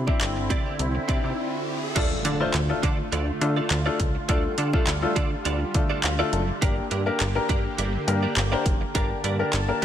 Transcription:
Already playing: analog synth bass C3, supersaw synth D3 C4 E4, riser
0.07 grand piano C4 D4 E4, clean electric guitar C4 E4 G4 D5, kick
0.21 analog synth bass G1, clap, closed hi-hat
0.36 muted clean electric guitar stroke
0.50 analog synth bass C3, clean electric guitar C4 E4 G4 D5, kick, closed hi-hat
0.65 clean electric guitar C4 E4 G4 D5
0.79 analog synth bass C2, muted clean electric guitar stroke, closed hi-hat
0.95 muted clean electric guitar stroke
1.08 analog synth bass C3, clean electric guitar C4 E4 G4 D5, grand piano C4 D4 E4, kick, closed hi-hat
1.24 analog synth bass C3, clean electric guitar C4 E4 G4 D5
1.95 analog synth bass D2, supersaw synth D3 A3 F4, grand piano A3 D4 F4 A4, clean electric guitar D4 F4 A4 D5, kick, closed hi-hat, crash, impact
2.11 muted clean electric guitar stroke
2.25 analog synth bass D3, clean electric guitar D4 F4 A4 D5, closed hi-hat
2.40 grand piano A3 D4 F4 C5, clean electric guitar D4 F4 A4 D5
2.54 analog synth bass D2, clap, closed hi-hat
2.69 grand piano A3 D4 F4 A4, muted clean electric guitar stroke
2.83 analog synth bass D3, clean electric guitar D4 F4 A4 D5, kick, closed hi-hat
2.98 muted clean electric guitar stroke
3.12 analog synth bass D2, clean electric guitar D4 F4 A4 D5, closed hi-hat
3.28 muted clean electric guitar stroke
3.41 analog synth bass D3, grand piano A3 D4 F4 A4, muted clean electric guitar stroke, closed hi-hat
3.56 clean electric guitar D4 F4 A4 D5
3.70 analog synth bass D2, clap, closed hi-hat
3.86 grand piano A3 D4 F4 A4, clean electric guitar D4 F4 A4 D5
4.00 analog synth bass C#2, muted clean electric guitar stroke, kick, closed hi-hat
4.15 muted clean electric guitar stroke
4.28 analog synth bass D2, supersaw synth G3, grand piano A3 D4 F4 A4, clean electric guitar D4 F4 A4 D5, kick, closed hi-hat
4.44 muted clean electric guitar stroke
4.58 analog synth bass D3, clean electric guitar D4 F4 A4 D5, closed hi-hat
4.73 grand piano A3 D4 F4 A4, clean electric guitar D4 F4 A4 D5, kick
4.87 analog synth bass D2, clap, closed hi-hat
5.02 grand piano A3 D4 F4 A4, muted clean electric guitar stroke
5.16 analog synth bass D3, clean electric guitar D4 F4 A4 D5, kick, closed hi-hat
5.31 muted clean electric guitar stroke
5.45 analog synth bass D2, clean electric guitar D4 F4 A4 D5, closed hi-hat
5.61 muted clean electric guitar stroke
5.74 analog synth bass D3, grand piano A3 D4 F4 A4, muted clean electric guitar stroke, kick, closed hi-hat
5.90 clean electric guitar D4 F4 A4 D5
6.03 analog synth bass D2, grand piano F5, clap, closed hi-hat
6.19 grand piano A3 D4 F4 A4, clean electric guitar D4 F4 A4 D5
6.33 analog synth bass F#1, grand piano A5, closed hi-hat
6.48 muted clean electric guitar stroke
6.61 analog synth bass G1, grand piano A#3 D4 G4 A#4, supersaw synth A#3 G4, clean electric guitar D4 G4 A#4 D5, kick, closed hi-hat
6.77 muted clean electric guitar stroke
6.91 analog synth bass G2, clean electric guitar D4 G4 A#4 D5, closed hi-hat
7.06 grand piano A#3 D4 G4 A#4, clean electric guitar D4 G4 A#4 D5
7.20 analog synth bass G1, clap, closed hi-hat
7.35 grand piano A#3 D4 G4 A#4, muted clean electric guitar stroke
7.49 analog synth bass G2, clean electric guitar D4 G4 A#4 D5, kick, closed hi-hat
7.65 muted clean electric guitar stroke
7.78 analog synth bass G1, clean electric guitar D4 G4 A#4 D5, closed hi-hat
7.94 muted clean electric guitar stroke
8.07 analog synth bass G2, grand piano A#3 D4 G4 A#4, muted clean electric guitar stroke, closed hi-hat
8.23 clean electric guitar D4 G4 A#4 D5
8.36 analog synth bass G1, muted clean electric guitar stroke, clap, closed hi-hat
8.52 grand piano A#3 D4 G4 C5, clean electric guitar D4 G4 A#4 D5
8.66 analog synth bass F#1, muted clean electric guitar stroke, kick, closed hi-hat
8.81 muted clean electric guitar stroke
8.95 analog synth bass G1, grand piano A#3 D4 G4 A#4, clean electric guitar D4 G4 A#4 D5, supersaw synth A5, kick, closed hi-hat
9.10 muted clean electric guitar stroke
9.24 analog synth bass G2, clean electric guitar D4 G4 A#4 D5, closed hi-hat
9.39 grand piano A#3 D4 G4 A#4, clean electric guitar D4 G4 A#4 D5
9.53 analog synth bass G1, clap, closed hi-hat
9.68 grand piano A#3 D4 G4 A#4, muted clean electric guitar stroke

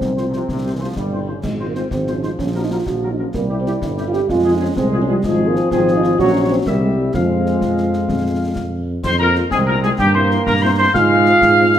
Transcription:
Already playing: euphonium C4
0.01 tuba C2, trombone section G#2, concert bass drum, snare
0.17 french horn section F3 G#3 F4, trumpet section C5, snare
0.27 trombone section A#2
0.33 trombone section C3, french horn section F3 G#3 F4, trumpet section C5, snare
0.49 tuba C2, trombone section C3, concert bass drum, snare
0.66 french horn section G3 C4 E4, trumpet section C5
0.74 trombone section E3
0.81 trombone section F3, french horn section G3 C4 E4, trumpet section C5
0.96 tuba G1, trombone section G3, concert bass drum, snare
1.12 french horn section G3 C4 E4, trumpet section C5
1.28 trombone section C#3, french horn section G3 C4 E4, trumpet section C5
1.43 tuba G#1, euphonium G#3, concert bass drum, snare, crash
1.60 french horn section G#3 C4 F4, trumpet section C5
1.68 euphonium A#3
1.75 french horn section G#3 C4 F4, euphonium C4, trumpet section C5, snare
1.91 tuba G#1, trombone section F3, euphonium C4, concert bass drum, snare
2.07 french horn section G#3 C4 F4, trumpet section C5, snare
2.16 euphonium C#4
2.23 french horn section G#3 C4 F4, euphonium D#4, trumpet section C5, snare
2.39 tuba A#1, euphonium C#4, concert bass drum, snare
2.55 french horn section F#3 C#4 F#4, trumpet section A#4
2.63 euphonium D#4
2.71 french horn section F#3 C#4 F#4, euphonium F4, trumpet section A#4
2.86 tuba A#1, euphonium F#4, concert bass drum, snare
3.02 french horn section F#3 C#4 F#4, trumpet section A#4
3.11 euphonium D#4
3.19 french horn section F#3 C#4 F#4, euphonium C#4, trumpet section A#4
3.34 tuba C2, trombone section G3, euphonium A#3, concert bass drum, snare
3.50 french horn section G3 C4 E4, trumpet section G4
3.60 euphonium C4
3.65 french horn section G3 C4 E4, euphonium E4, trumpet section G4, snare
3.82 tuba G1, euphonium E4, concert bass drum, snare
3.97 french horn section G3 C4 E4, trumpet section G4, snare
4.08 euphonium F4
4.13 french horn section G3 C4 E4, euphonium G4, trumpet section G4, snare
4.28 tuba F2, trombone section G#3, euphonium F4, concert bass drum, snare
4.45 french horn section F3 C4 F4, trumpet section G#4
4.54 euphonium D#4
4.61 french horn section F3 C4 F4, euphonium C#4, trumpet section G#4
4.75 tuba C2, trombone section G#3, euphonium C4, concert bass drum, snare
4.92 french horn section F3 C4 F4, trumpet section G#4
5.02 euphonium C#4
5.08 french horn section F3 C4 F4, euphonium G3, trumpet section G#4
5.23 tuba G#1, trombone section F3, french horn section F3 C4 F4, euphonium G#3, trumpet section G#4, concert bass drum, snare, crash
5.48 euphonium A#3
5.56 euphonium C4, snare
5.71 tuba G#1, french horn section F3 C4 F4, trombone section F3, euphonium C4, trumpet section G#4, concert bass drum, snare
5.88 snare
5.97 euphonium D#4
6.04 euphonium F4, snare
6.18 tuba A#1, trombone section F#3, french horn section A#3 C#4 F#4, euphonium F#4, trumpet section C#5, concert bass drum, snare
6.35 euphonium C#4
6.43 french horn section G#3, trumpet section C#5
6.51 euphonium C4
6.66 tuba C2, trombone section G3, french horn section G3 C4 G4, euphonium A#3, trumpet section E5, concert bass drum, snare
6.82 euphonium G#3
6.99 euphonium G3
7.14 tuba F2, euphonium F3, french horn section G#3 C4 F4, trombone section G#3, trumpet section F5, concert bass drum, snare
7.46 snare
7.61 tuba F2, concert bass drum, snare
7.78 snare
7.93 snare
8.09 tuba F2, concert bass drum, snare
8.56 tuba F2, concert bass drum, snare
9.04 tuba F2, euphonium C4, trumpet section C5, piccolo C6, concert bass drum, snare, crash
9.19 french horn section G#3 C4 F4, euphonium A#3, trumpet section A#4, piccolo A#5
9.35 french horn section G#3 C4 F4, snare
9.51 tuba C2, euphonium G#3, trombone section C4, trumpet section G#4, piccolo G#5, concert bass drum, snare
9.67 french horn section G#3 C4 F4, euphonium A#3, trumpet section A#4, piccolo A#5
9.83 euphonium G#3, french horn section G#3 C4 F4, trumpet section G#4, piccolo G#5, snare
9.98 tuba G2, euphonium G3, trombone section A#3, trumpet section G4, piccolo G5, concert bass drum, snare
10.15 french horn section A#3 C4 E4, euphonium C4, trumpet section C5, piccolo C6
10.31 french horn section A#3 C4 E4, snare
10.46 tuba G2, euphonium A#3, trumpet section A#4, piccolo A#5, concert bass drum, snare
10.62 french horn section A#3 C4 E4, euphonium C4, trumpet section C5, piccolo C6
10.78 french horn section A#3 C4 E4, euphonium C4, trumpet section C5, piccolo C6
10.94 tuba G#2, trombone section G#3, euphonium F4, trumpet section F5, piccolo F6, concert bass drum, snare
11.11 french horn section G#3 C4 F4
11.26 french horn section G#3 C4 F4, snare
11.41 tuba G#2, concert bass drum, snare
11.59 french horn section G#3 C4 F4
11.73 french horn section G#3 C4 F4, snare

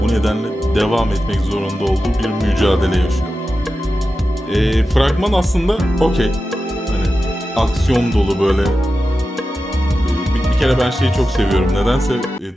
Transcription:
Already playing: sub bass C2, synth keys E3 B3 C4 D4 G4, string section D5 E5 C6
0.08 closed hi-hat
0.26 closed hi-hat
0.62 sub bass C2, closed hi-hat
0.80 sub bass G1, cross-stick, closed hi-hat
0.98 sub bass G1, closed hi-hat
1.16 closed hi-hat
1.33 kick, closed hi-hat
1.51 closed hi-hat
1.69 closed hi-hat
1.87 sub bass F#1, kick, closed hi-hat
1.96 closed hi-hat
2.05 sub bass F#1, clean electric guitar C4 F#4, kick, closed hi-hat
2.14 closed hi-hat
2.23 clean electric guitar D4 G4, cross-stick, closed hi-hat
2.40 sub bass A1, clean electric guitar B3 E4, kick, closed hi-hat
2.57 sub bass C#2, synth keys E3 B3 C4 D4, closed hi-hat
2.61 synth keys F#4
2.94 sub bass C2, kick, closed hi-hat
3.12 closed hi-hat
3.48 sub bass A1, closed hi-hat
3.66 sub bass G1, cross-stick, closed hi-hat
3.83 sub bass G1, closed hi-hat
4.01 closed hi-hat
4.19 kick, closed hi-hat
4.37 closed hi-hat
4.55 sub bass C3, kick, closed hi-hat
4.73 sub bass C2, kick, closed hi-hat
4.91 sub bass C2, kick, closed hi-hat
5.08 cross-stick, closed hi-hat
5.26 sub bass B1, closed hi-hat
5.44 sub bass F#1, kick, closed hi-hat
5.78 sub bass F1, synth keys F3 A3 C4 E4, string section A4 E5 G5 E6, kick, closed hi-hat
5.83 synth keys G4
5.98 closed hi-hat
6.34 closed hi-hat
6.51 cross-stick, closed hi-hat
6.69 sub bass G1, closed hi-hat
6.87 sub bass G1, closed hi-hat
7.05 kick, closed hi-hat
7.23 closed hi-hat
7.41 closed hi-hat
7.58 sub bass F1, kick, closed hi-hat
7.68 closed hi-hat
7.76 sub bass F2, kick, closed hi-hat
7.85 closed hi-hat
7.94 sub bass C2, cross-stick, closed hi-hat
8.12 sub bass C2, kick, closed hi-hat
8.30 closed hi-hat
8.48 sub bass C2, cross-stick
8.64 sub bass B1, synth keys F#3 B3 C#4 D#4, string section B3 D#5 A#5 C#6, kick, closed hi-hat
8.68 synth keys A#4
8.84 closed hi-hat
9.19 closed hi-hat
9.37 cross-stick, closed hi-hat
9.55 sub bass C#2, closed hi-hat
9.73 sub bass C#2, closed hi-hat
9.91 kick, closed hi-hat
10.08 closed hi-hat
10.26 kick, closed hi-hat
10.44 sub bass B1, synth keys D#5, kick, closed hi-hat
10.53 closed hi-hat
10.62 sub bass B2, synth keys F5, kick, closed hi-hat
10.71 closed hi-hat
10.80 sub bass F#2, synth keys F#5, cross-stick, closed hi-hat
10.97 sub bass F#2, synth keys A#5, closed hi-hat
11.16 kick, open hi-hat
11.34 sub bass G#1, cross-stick
11.49 sub bass G1, synth keys G3 A3 D4 F#4, string section A4 F#5 A5 B5, kick, closed hi-hat
11.54 synth keys B3 A4
11.69 closed hi-hat
12.05 closed hi-hat
12.23 cross-stick, closed hi-hat

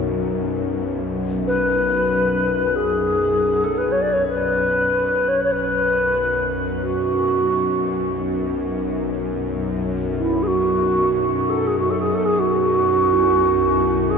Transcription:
Already playing: synth drone B1 F#2, singing bowl F#4
1.47 bass flute B4
2.76 bass flute G#4
3.64 bass flute A4
3.78 bass flute B4
3.92 bass flute C#5
4.01 bass flute D5
4.13 bass flute C#5
4.28 bass flute B4
4.54 synth drone B1 F#2
5.28 bass flute C#5
5.44 bass flute C#5
5.52 bass flute B4
6.80 bass flute F#4
10.19 bass flute E4
10.43 bass flute G#4
10.47 bass flute F#4
11.50 bass flute A4
11.67 bass flute G#4
11.79 bass flute F#4
11.91 bass flute A4
12.01 bass flute G#4
12.15 bass flute A4
12.26 bass flute G#4
12.39 bass flute F#4
13.12 singing bowl E4
14.10 bass flute G#4

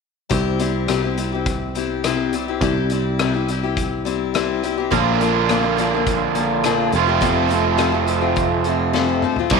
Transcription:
0.29 picked electric bass C2, steel-string acoustic guitar C3 G3 C4 E4 G4, kick, closed hi-hat
0.59 steel-string acoustic guitar G3 C4 E4 G4, closed hi-hat
0.88 steel-string acoustic guitar C3 G3 C4 E4 G4, cross-stick, closed hi-hat
1.03 steel-string acoustic guitar C4 E4 G4
1.17 steel-string acoustic guitar G3 C4 E4 G4, closed hi-hat
1.33 steel-string acoustic guitar C4 E4 G4
1.46 kick, closed hi-hat
1.75 steel-string acoustic guitar G3 C4 E4 G4, closed hi-hat
2.04 steel-string acoustic guitar C3 G3 C4 E4 G4, cross-stick, closed hi-hat
2.33 steel-string acoustic guitar G3 C4 E4 G4, closed hi-hat
2.48 steel-string acoustic guitar C4 E4 G4
2.61 picked electric bass C2, steel-string acoustic guitar C3 G3 C4 E4 G4, kick, closed hi-hat
2.90 steel-string acoustic guitar G3 C4 E4 G4, closed hi-hat
3.19 steel-string acoustic guitar C3 G3 C4 E4 G4, cross-stick, closed hi-hat
3.34 steel-string acoustic guitar C4 E4 G4
3.48 steel-string acoustic guitar G3 C4 E4 G4, closed hi-hat
3.63 steel-string acoustic guitar C4 E4 G4
3.77 kick, closed hi-hat
4.05 steel-string acoustic guitar G3 C4 E4 G4, closed hi-hat
4.34 steel-string acoustic guitar C3 G3 C4 E4 G4, cross-stick, closed hi-hat
4.63 steel-string acoustic guitar G3 C4 E4 G4, closed hi-hat
4.77 steel-string acoustic guitar C4 E4 G4
4.91 picked electric bass A#1, steel-string acoustic guitar A#2 F3 A#3 D4 F4, overdriven electric guitar D3, kick, closed hi-hat
5.20 steel-string acoustic guitar F3 A#3 D4 F4, closed hi-hat
5.49 steel-string acoustic guitar A#2 F3 A#3 D4 F4, cross-stick, closed hi-hat
5.63 steel-string acoustic guitar A#3 D4 F4
5.77 steel-string acoustic guitar F3 A#3 D4 F4, closed hi-hat
5.94 steel-string acoustic guitar A#3 D4 F4
6.06 kick, closed hi-hat
6.35 steel-string acoustic guitar F3 A#3 D4 F4, closed hi-hat
6.64 steel-string acoustic guitar A#2 F3 A#3 D4 F4, cross-stick, closed hi-hat
6.92 picked electric bass F1, overdriven electric guitar F2, steel-string acoustic guitar F3 A3 C4 F4, closed hi-hat
6.96 overdriven electric guitar C3 F3 C4
7.07 steel-string acoustic guitar F3 A3 C4 F4
7.21 steel-string acoustic guitar F2 C3 F3 A3 C4 F4, kick, closed hi-hat
7.47 steel-string acoustic guitar F3 A3 C4 F4, closed hi-hat
7.78 steel-string acoustic guitar F2 C3 F3 A3 C4 F4, cross-stick, closed hi-hat
7.92 steel-string acoustic guitar F3 A3 C4 F4
8.07 steel-string acoustic guitar F3 A3 C4 F4, closed hi-hat
8.21 steel-string acoustic guitar F3 A3 C4 F4
8.36 kick, closed hi-hat
8.64 steel-string acoustic guitar F3 A3 C4, closed hi-hat
8.68 steel-string acoustic guitar F4
8.93 steel-string acoustic guitar F2 C3 F3 A3 C4 F4, snare
9.22 steel-string acoustic guitar F3 A3 C4 F4, mid tom
9.36 steel-string acoustic guitar A3 C4 F4, floor tom
9.41 steel-string acoustic guitar F3
9.50 picked electric bass C2, steel-string acoustic guitar C3 G3 C4 E4, overdriven electric guitar E3, kick, crash
9.54 steel-string acoustic guitar G4

